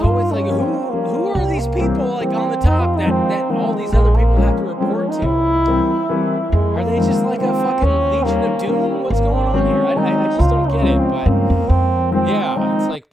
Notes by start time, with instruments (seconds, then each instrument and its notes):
0.03 upright bass G2, french horn F4
0.32 french horn C#4
0.49 upright piano F3 G3 A#3 C#4
0.60 french horn C4
0.90 upright piano F3 G3 A#3 C#4, french horn A#3
1.34 upright bass C2, french horn G3
1.58 french horn A#3
1.78 upright piano E3 G3 A#3 C4
2.20 upright piano E3 G3 A#3 C4, french horn C4
2.64 upright bass F2, french horn D#4
2.79 french horn F4
2.97 french horn D#4
3.05 upright piano D#3 F3 G#3 C4
3.10 french horn C4
3.49 upright piano D#3 F3 G#3 C4, french horn A#3
3.73 french horn G#3
3.92 upright bass A#1, french horn G#3
4.16 french horn A#3
4.36 upright piano F3 G#3 A#3 C#4
4.78 upright piano F3 G#3 A#3 C#4, french horn C4
4.93 french horn C#4
5.09 french horn D#4
5.22 upright bass C2, french horn E4
5.67 upright piano E3 G3 A#3 C4
6.09 upright piano E3 G3 A#3 C4
6.52 upright bass F2, french horn G#3
6.76 french horn A#3
6.97 upright piano D#3 F3 G#3 C4
7.38 upright piano D#3 F3 G#3 C4, french horn C4
7.82 upright bass D#2, french horn C#4
8.24 upright piano D#3 G3 A#3 C#4, french horn A#3
8.67 upright piano D#3 G3 A#3 C#4, french horn A#3
8.90 french horn G3
9.10 upright bass G#1, french horn A#3
9.33 french horn C4
9.53 upright piano D#3 F#3 G#3 C4, french horn C#4
9.96 upright piano D#3 F#3 G#3 C4, french horn D#4
10.39 upright bass C#2, french horn F4
10.68 french horn C#4
10.82 upright piano C#3 F3 G#3 C4
10.99 french horn C4
11.26 upright bass G2, upright piano C#3 F3 G#3 C4, french horn A#3
11.50 upright bass F2
11.69 upright bass F2, french horn C4
12.11 upright piano D#3 F3 G#3 C4, french horn C4
12.56 upright piano D#3 F3 G#3 C4, french horn D#4